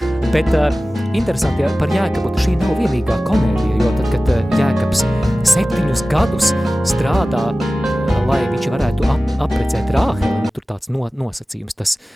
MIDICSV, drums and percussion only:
0, 0, Header, 1, 2, 480
1, 0, Start_track
1, 0, Key_signature, -4, "minor"
1, 0, Tempo, 475813
1, 1435, Time_signature, 4, 2, 24, 8
1, 10586, End_track
2, 0, Start_track
2, 0, Title_t, "Drums"
2, 0, Note_on_c, 9, 37, 60
2, 96, Note_off_c, 9, 37, 0
2, 228, Note_on_c, 9, 36, 21
2, 232, Note_on_c, 9, 38, 22
2, 329, Note_off_c, 9, 36, 0
2, 333, Note_off_c, 9, 38, 0
2, 467, Note_on_c, 9, 38, 24
2, 468, Note_on_c, 9, 36, 62
2, 568, Note_off_c, 9, 38, 0
2, 569, Note_off_c, 9, 36, 0
2, 709, Note_on_c, 9, 37, 53
2, 709, Note_on_c, 9, 38, 22
2, 810, Note_off_c, 9, 37, 0
2, 810, Note_off_c, 9, 38, 0
2, 949, Note_on_c, 9, 38, 22
2, 1049, Note_off_c, 9, 38, 0
2, 1191, Note_on_c, 9, 36, 24
2, 1193, Note_on_c, 9, 38, 24
2, 1292, Note_off_c, 9, 36, 0
2, 1293, Note_off_c, 9, 38, 0
2, 1431, Note_on_c, 9, 37, 66
2, 1431, Note_on_c, 9, 38, 23
2, 1433, Note_on_c, 9, 36, 65
2, 1532, Note_off_c, 9, 37, 0
2, 1532, Note_off_c, 9, 38, 0
2, 1534, Note_off_c, 9, 36, 0
2, 1680, Note_on_c, 9, 38, 24
2, 1781, Note_off_c, 9, 38, 0
2, 1919, Note_on_c, 9, 38, 25
2, 2020, Note_off_c, 9, 38, 0
2, 2150, Note_on_c, 9, 38, 23
2, 2153, Note_on_c, 9, 36, 23
2, 2251, Note_off_c, 9, 38, 0
2, 2254, Note_off_c, 9, 36, 0
2, 2392, Note_on_c, 9, 37, 68
2, 2392, Note_on_c, 9, 38, 26
2, 2394, Note_on_c, 9, 36, 67
2, 2493, Note_off_c, 9, 37, 0
2, 2493, Note_off_c, 9, 38, 0
2, 2495, Note_off_c, 9, 36, 0
2, 2641, Note_on_c, 9, 38, 24
2, 2742, Note_off_c, 9, 38, 0
2, 2878, Note_on_c, 9, 37, 55
2, 2878, Note_on_c, 9, 38, 24
2, 2979, Note_off_c, 9, 37, 0
2, 2979, Note_off_c, 9, 38, 0
2, 3115, Note_on_c, 9, 36, 25
2, 3118, Note_on_c, 9, 38, 26
2, 3216, Note_off_c, 9, 36, 0
2, 3219, Note_off_c, 9, 38, 0
2, 3355, Note_on_c, 9, 36, 62
2, 3360, Note_on_c, 9, 38, 26
2, 3456, Note_off_c, 9, 36, 0
2, 3461, Note_off_c, 9, 38, 0
2, 3596, Note_on_c, 9, 38, 23
2, 3697, Note_off_c, 9, 38, 0
2, 3834, Note_on_c, 9, 37, 66
2, 3834, Note_on_c, 9, 38, 26
2, 3934, Note_off_c, 9, 37, 0
2, 3934, Note_off_c, 9, 38, 0
2, 4072, Note_on_c, 9, 38, 25
2, 4073, Note_on_c, 9, 36, 23
2, 4172, Note_off_c, 9, 38, 0
2, 4174, Note_off_c, 9, 36, 0
2, 4311, Note_on_c, 9, 38, 28
2, 4313, Note_on_c, 9, 36, 64
2, 4411, Note_off_c, 9, 38, 0
2, 4414, Note_off_c, 9, 36, 0
2, 4557, Note_on_c, 9, 37, 56
2, 4557, Note_on_c, 9, 38, 23
2, 4658, Note_off_c, 9, 37, 0
2, 4658, Note_off_c, 9, 38, 0
2, 4795, Note_on_c, 9, 38, 21
2, 4896, Note_off_c, 9, 38, 0
2, 5033, Note_on_c, 9, 36, 25
2, 5035, Note_on_c, 9, 38, 25
2, 5134, Note_off_c, 9, 36, 0
2, 5136, Note_off_c, 9, 38, 0
2, 5274, Note_on_c, 9, 36, 65
2, 5275, Note_on_c, 9, 37, 64
2, 5275, Note_on_c, 9, 38, 27
2, 5375, Note_off_c, 9, 36, 0
2, 5376, Note_off_c, 9, 37, 0
2, 5376, Note_off_c, 9, 38, 0
2, 5515, Note_on_c, 9, 38, 25
2, 5615, Note_off_c, 9, 38, 0
2, 5752, Note_on_c, 9, 38, 25
2, 5853, Note_off_c, 9, 38, 0
2, 5995, Note_on_c, 9, 36, 25
2, 5999, Note_on_c, 9, 38, 26
2, 6096, Note_off_c, 9, 36, 0
2, 6100, Note_off_c, 9, 38, 0
2, 6234, Note_on_c, 9, 36, 65
2, 6235, Note_on_c, 9, 37, 67
2, 6235, Note_on_c, 9, 38, 27
2, 6335, Note_off_c, 9, 36, 0
2, 6336, Note_off_c, 9, 37, 0
2, 6336, Note_off_c, 9, 38, 0
2, 6474, Note_on_c, 9, 38, 24
2, 6575, Note_off_c, 9, 38, 0
2, 6708, Note_on_c, 9, 37, 50
2, 6708, Note_on_c, 9, 38, 23
2, 6809, Note_off_c, 9, 37, 0
2, 6809, Note_off_c, 9, 38, 0
2, 6954, Note_on_c, 9, 36, 25
2, 6956, Note_on_c, 9, 38, 27
2, 7054, Note_off_c, 9, 36, 0
2, 7057, Note_off_c, 9, 38, 0
2, 7190, Note_on_c, 9, 38, 25
2, 7193, Note_on_c, 9, 36, 68
2, 7291, Note_off_c, 9, 38, 0
2, 7293, Note_off_c, 9, 36, 0
2, 7430, Note_on_c, 9, 38, 23
2, 7531, Note_off_c, 9, 38, 0
2, 7669, Note_on_c, 9, 37, 63
2, 7669, Note_on_c, 9, 38, 26
2, 7770, Note_off_c, 9, 37, 0
2, 7770, Note_off_c, 9, 38, 0
2, 7911, Note_on_c, 9, 36, 25
2, 7912, Note_on_c, 9, 38, 27
2, 8012, Note_off_c, 9, 36, 0
2, 8012, Note_off_c, 9, 38, 0
2, 8151, Note_on_c, 9, 38, 25
2, 8152, Note_on_c, 9, 36, 62
2, 8252, Note_off_c, 9, 38, 0
2, 8253, Note_off_c, 9, 36, 0
2, 8394, Note_on_c, 9, 37, 59
2, 8394, Note_on_c, 9, 38, 23
2, 8494, Note_off_c, 9, 37, 0
2, 8494, Note_off_c, 9, 38, 0
2, 8632, Note_on_c, 9, 38, 22
2, 8733, Note_off_c, 9, 38, 0
2, 8867, Note_on_c, 9, 38, 25
2, 8868, Note_on_c, 9, 36, 27
2, 8968, Note_off_c, 9, 38, 0
2, 8969, Note_off_c, 9, 36, 0
2, 9105, Note_on_c, 9, 37, 68
2, 9105, Note_on_c, 9, 38, 26
2, 9109, Note_on_c, 9, 36, 67
2, 9206, Note_off_c, 9, 37, 0
2, 9206, Note_off_c, 9, 38, 0
2, 9209, Note_off_c, 9, 36, 0
2, 9349, Note_on_c, 9, 38, 25
2, 9450, Note_off_c, 9, 38, 0
2, 9586, Note_on_c, 9, 38, 24
2, 9687, Note_off_c, 9, 38, 0
2, 9821, Note_on_c, 9, 38, 25
2, 9825, Note_on_c, 9, 36, 25
2, 9922, Note_off_c, 9, 38, 0
2, 9926, Note_off_c, 9, 36, 0
2, 10057, Note_on_c, 9, 37, 69
2, 10057, Note_on_c, 9, 38, 27
2, 10063, Note_on_c, 9, 36, 70
2, 10158, Note_off_c, 9, 37, 0
2, 10158, Note_off_c, 9, 38, 0
2, 10164, Note_off_c, 9, 36, 0
2, 10299, Note_on_c, 9, 38, 23
2, 10400, Note_off_c, 9, 38, 0
2, 10537, Note_on_c, 9, 37, 54
2, 10537, Note_on_c, 9, 38, 21
2, 10586, Note_off_c, 9, 37, 0
2, 10586, Note_off_c, 9, 38, 0
2, 10586, End_track
0, 0, End_of_file